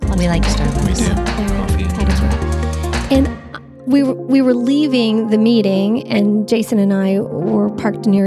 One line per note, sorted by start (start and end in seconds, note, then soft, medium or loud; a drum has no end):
0.00 0.27 A#1 loud
0.00 1.69 D3 medium
0.00 0.69 A#3 medium
0.00 1.69 C5 medium
0.00 kick loud
0.00 cross-stick medium
0.00 closed hi-hat soft
0.07 closed hi-hat medium
0.13 closed hi-hat medium
0.17 1.69 G#3 medium
0.17 closed hi-hat medium
0.23 closed hi-hat soft
0.33 0.69 G#1 medium
0.33 cross-stick medium
0.33 closed hi-hat soft
0.44 clap loud
0.44 closed hi-hat medium
0.54 cross-stick medium
0.54 closed hi-hat soft
0.65 0.74 A#3 loud
0.65 closed hi-hat soft
0.68 closed hi-hat soft
0.72 1.42 A#1 medium
0.72 3.36 G4 medium
0.72 closed hi-hat soft
0.75 0.79 F4 loud
0.75 closed hi-hat soft
0.79 closed hi-hat medium
0.82 cross-stick medium
0.82 closed hi-hat medium
0.85 0.92 F4 medium
0.85 kick loud
0.85 closed hi-hat medium
0.85 cabasa medium
0.96 1.00 A#3 medium
0.96 closed hi-hat soft
1.06 kick medium
1.06 cross-stick medium
1.06 closed hi-hat medium
1.17 1.23 F4 loud
1.17 closed hi-hat soft
1.27 1.31 A#3 medium
1.27 clap loud
1.27 closed hi-hat medium
1.38 cross-stick medium
1.38 closed hi-hat soft
1.48 1.61 F1 medium
1.48 closed hi-hat medium
1.48 cabasa medium
1.58 1.65 A#3 medium
1.58 cross-stick soft
1.64 cross-stick soft
1.69 1.94 D#2 loud
1.69 3.36 D#3 medium
1.69 kick medium
1.69 cross-stick medium
1.69 closed hi-hat medium
1.74 cross-stick medium
1.79 3.35 C#5 medium
1.79 closed hi-hat soft
1.85 closed hi-hat soft
1.90 cross-stick medium
1.90 closed hi-hat soft
1.90 cabasa medium
1.95 closed hi-hat soft
2.00 2.36 C#2 loud
2.00 8.19 A#3 medium
2.00 closed hi-hat soft
2.11 cross-stick medium
2.11 clap loud
2.11 closed hi-hat medium
2.21 closed hi-hat soft
2.31 2.41 A#3 loud
2.31 clap medium
2.31 closed hi-hat medium
2.42 2.95 D#2 medium
2.42 2.46 F4 loud
2.42 cross-stick medium
2.42 closed hi-hat soft
2.52 2.58 F4 medium
2.52 closed hi-hat medium
2.63 2.66 A#3 medium
2.63 cross-stick medium
2.63 closed hi-hat soft
2.73 closed hi-hat medium
2.83 2.90 F4 loud
2.83 closed hi-hat soft
2.83 cabasa medium
2.94 3.07 A#1 medium
2.94 2.98 A#3 medium
2.94 cross-stick medium
2.94 clap loud
2.94 closed hi-hat medium
2.97 closed hi-hat medium
3.01 cross-stick medium
3.01 closed hi-hat medium
3.04 closed hi-hat soft
3.15 3.28 D#2 medium
3.15 cross-stick medium
3.15 closed hi-hat medium
3.25 3.31 A#3 medium
3.25 cross-stick medium
3.25 closed hi-hat soft
3.36 6.69 C#3 medium
3.53 7.36 C5 medium
3.69 6.69 G#4 medium
3.98 4.07 A#3 medium
4.08 4.12 F4 medium
4.19 4.25 F4 medium
4.29 4.33 A#3 medium
4.50 4.56 F4 medium
4.61 4.64 A#3 medium
4.92 4.98 A#3 medium
5.65 5.74 A#3 medium
5.75 5.79 F4 loud
5.86 5.92 F4 medium
5.96 6.00 A#3 medium
6.17 6.23 F4 loud
6.27 6.31 A#3 medium
6.58 6.65 A#3 medium
6.69 8.19 D3 medium
6.74 8.19 G#3 medium
7.17 8.19 C4 medium
7.31 7.41 A#3 loud
7.42 7.46 F4 loud
7.42 8.19 G4 medium
7.52 7.58 F4 medium
7.63 7.66 A#3 medium
7.83 7.90 F4 medium
7.94 7.98 A#3 medium